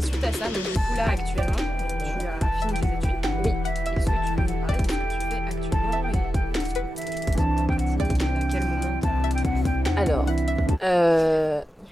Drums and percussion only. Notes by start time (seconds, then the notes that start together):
0.03 snare
0.13 snare, closed hi-hat
0.24 snare
0.34 snare, closed hi-hat
0.45 snare
0.55 snare, closed hi-hat
0.65 snare
0.76 kick, closed hi-hat, crash
0.96 closed hi-hat
1.07 kick
1.17 closed hi-hat
1.38 kick, closed hi-hat
1.43 closed hi-hat
1.48 kick, closed hi-hat
1.53 closed hi-hat
1.58 finger snap, snare, closed hi-hat
1.79 closed hi-hat
1.89 closed hi-hat
2.00 closed hi-hat
2.20 closed hi-hat
2.41 kick, closed hi-hat
2.62 closed hi-hat
2.69 closed hi-hat
2.76 closed hi-hat
2.83 kick, closed hi-hat
3.03 kick, closed hi-hat
3.24 finger snap, snare, closed hi-hat
3.44 kick, closed hi-hat
3.65 closed hi-hat
3.76 closed hi-hat
3.86 closed hi-hat
3.96 kick
4.07 kick, closed hi-hat
4.27 closed hi-hat
4.38 kick
4.48 closed hi-hat
4.69 kick, closed hi-hat
4.74 closed hi-hat
4.79 kick, closed hi-hat
4.84 closed hi-hat
4.89 finger snap, snare, closed hi-hat
5.10 closed hi-hat
5.20 closed hi-hat
5.31 closed hi-hat
5.51 closed hi-hat
5.72 kick, closed hi-hat
5.92 closed hi-hat
6.14 kick, closed hi-hat
6.34 kick, closed hi-hat
6.55 finger snap, snare, closed hi-hat
6.60 closed hi-hat
6.65 closed hi-hat
6.71 closed hi-hat
6.75 closed hi-hat
6.96 closed hi-hat
7.02 closed hi-hat
7.07 closed hi-hat
7.12 closed hi-hat
7.17 closed hi-hat, open hi-hat
7.22 closed hi-hat
7.27 kick, closed hi-hat
7.33 closed hi-hat
7.38 kick, closed hi-hat
7.58 closed hi-hat
7.69 kick
7.79 closed hi-hat
8.00 kick, closed hi-hat
8.05 closed hi-hat
8.10 kick, closed hi-hat
8.15 closed hi-hat
8.20 finger snap, snare, closed hi-hat
8.41 closed hi-hat
8.51 closed hi-hat
8.62 closed hi-hat
8.82 closed hi-hat
9.03 kick, closed hi-hat
9.24 closed hi-hat
9.31 closed hi-hat
9.38 closed hi-hat
9.45 kick, closed hi-hat
9.65 kick, closed hi-hat
9.86 finger snap, snare, closed hi-hat
10.06 kick, closed hi-hat
10.27 closed hi-hat
10.38 closed hi-hat
10.48 closed hi-hat
10.58 kick
10.69 kick, closed hi-hat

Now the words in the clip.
suite à ça, donc du coup là actuellement, donc, Ouais. tu as fini tes études. Oui. Est-ce que tu peux nous parler de ce que tu fais actuellement et est-ce que tu continues ta pratique et à quel moment tu as... Alors, euh,